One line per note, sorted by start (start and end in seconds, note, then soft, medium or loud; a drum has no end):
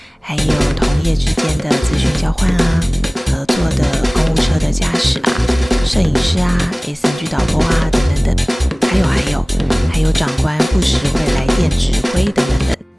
0.38 0.54 F1 medium
0.38 kick medium
0.38 closed hi-hat medium
0.49 snare medium
0.60 0.95 F1 medium
0.60 snare medium
0.60 closed hi-hat medium
0.71 kick medium
0.82 snare loud
0.82 closed hi-hat medium
0.93 1.01 F2 medium
1.04 1.33 F1 medium
1.04 closed hi-hat medium
1.27 closed hi-hat medium
1.37 snare medium
1.49 1.57 C2 medium
1.49 closed hi-hat medium
1.60 kick medium
1.71 snare loud
1.71 closed hi-hat medium
1.82 1.90 A#1 medium
1.82 snare soft
1.93 2.09 C2 medium
1.93 kick medium
1.93 open hi-hat medium
2.04 snare soft
2.15 2.31 F1 loud
2.15 kick medium
2.15 closed hi-hat medium
2.38 2.72 F1 medium
2.38 closed hi-hat medium
2.49 kick loud
2.59 snare loud
2.59 closed hi-hat medium
2.71 2.79 F2 medium
2.82 3.10 F1 medium
2.82 closed hi-hat medium
2.93 closed hi-hat soft
3.04 kick loud
3.04 closed hi-hat medium
3.15 snare soft
3.26 3.35 C2 medium
3.26 closed hi-hat medium
3.49 snare loud
3.49 closed hi-hat medium
3.60 3.68 A#1 medium
3.71 3.87 C2 medium
3.71 kick medium
3.71 closed hi-hat medium
3.82 snare soft
3.93 4.09 F1 medium
3.93 kick loud
3.93 closed hi-hat medium
4.03 snare medium
4.15 4.50 F1 medium
4.15 snare soft
4.15 closed hi-hat medium
4.27 kick medium
4.36 snare loud
4.36 closed hi-hat medium
4.49 4.57 F2 medium
4.59 4.88 F1 medium
4.59 closed hi-hat medium
4.82 closed hi-hat medium
4.94 snare medium
5.04 5.12 C2 medium
5.04 closed hi-hat medium
5.16 kick medium
5.26 snare loud
5.26 closed hi-hat medium
5.38 5.46 A#1 medium
5.38 snare soft
5.48 5.65 C2 medium
5.48 snare loud
5.48 closed hi-hat medium
5.60 snare soft
5.70 5.87 F1 loud
5.70 snare medium
5.70 closed hi-hat medium
5.93 6.28 F1 medium
5.93 closed hi-hat medium
6.05 kick medium
6.15 snare loud
6.15 closed hi-hat medium
6.26 6.34 F2 medium
6.37 6.66 F1 medium
6.37 closed hi-hat medium
6.49 closed hi-hat soft
6.59 kick loud
6.59 closed hi-hat medium
6.71 snare soft
6.82 closed hi-hat medium
7.04 snare loud
7.04 closed hi-hat medium
7.25 kick medium
7.25 closed hi-hat medium
7.37 7.46 A#1 loud
7.37 snare soft
7.48 7.65 F1 medium
7.48 kick loud
7.48 closed hi-hat medium
7.60 snare medium
7.70 8.06 F1 medium
7.70 snare soft
7.70 closed hi-hat medium
7.82 kick loud
7.93 snare loud
7.93 closed hi-hat medium
8.04 8.12 F2 medium
8.15 8.44 F1 medium
8.15 closed hi-hat medium
8.38 closed hi-hat medium
8.48 snare medium
8.60 8.68 C2 medium
8.60 closed hi-hat medium
8.71 kick medium
8.82 snare loud
8.82 closed hi-hat medium
8.93 9.01 A#1 medium
8.93 snare soft
9.04 9.20 C2 medium
9.04 kick loud
9.04 open hi-hat medium
9.16 snare soft
9.27 9.43 F1 loud
9.27 kick loud
9.27 closed hi-hat medium
9.49 9.84 F1 medium
9.49 closed hi-hat medium
9.60 kick medium
9.70 snare loud
9.70 closed hi-hat medium
9.82 9.90 F2 medium
9.93 10.22 F1 medium
9.93 closed hi-hat medium
10.05 closed hi-hat soft
10.15 kick loud
10.15 closed hi-hat medium
10.26 snare soft
10.37 10.46 C2 medium
10.37 closed hi-hat medium
10.60 snare loud
10.60 closed hi-hat medium
10.71 10.79 A#1 medium
10.82 10.98 C2 medium
10.82 kick medium
10.82 closed hi-hat medium
10.93 snare soft
11.05 11.20 F1 medium
11.05 kick loud
11.05 closed hi-hat medium
11.15 snare medium
11.26 11.61 F1 medium
11.26 snare medium
11.26 closed hi-hat medium
11.38 kick medium
11.49 snare loud
11.49 closed hi-hat medium
11.60 11.68 F2 medium
11.71 11.99 F1 medium
11.71 closed hi-hat medium
11.93 closed hi-hat medium
12.04 snare medium
12.15 12.23 C2 medium
12.15 closed hi-hat medium
12.27 kick medium
12.38 snare loud
12.38 closed hi-hat medium
12.48 12.57 A#1 medium
12.48 snare soft
12.59 12.74 C2 medium
12.59 kick medium
12.59 open hi-hat medium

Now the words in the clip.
还有同业之间的资讯交换啊。合作的公务车的驾驶啊，摄影师啊，SNG 导播啊，等等等，还有还有还有长官不时会来电指挥等等等，